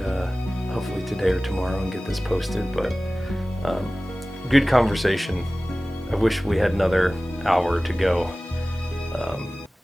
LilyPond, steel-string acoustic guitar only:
\new Staff \with { instrumentName = "Steel-string acoustic guitar" } { \time 4/4 \key b \major \tempo 4 = 74 <b, fis'>8 <b dis' fis'>8 dis'4 fis4 <b dis' fis'>4 | <fis, fis'>8 <ais e' fis'>8 e'4 e4 <ais e' fis'>4 | <e gis'>8 <b dis' gis'>8 dis'4 b4 <b dis' gis'>4 | }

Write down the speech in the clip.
uh, hopefully today or tomorrow, and get this posted. But um, good conversation. I wish we had another hour to go, um,